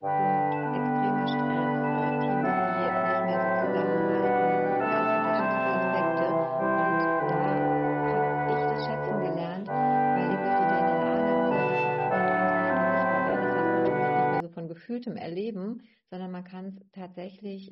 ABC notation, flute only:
X:1
M:4/4
L:1/16
Q:1/4=100
K:G
V:1 name="Flute"
g3 a g4 b4 a3 g | f3 e4- e d4 f3 g | a3 b a4 c'3 z g4 | g4 f8- f2 z2 |
g3 a g4 b4 a3 g | f3 e4- e d4 f3 g |]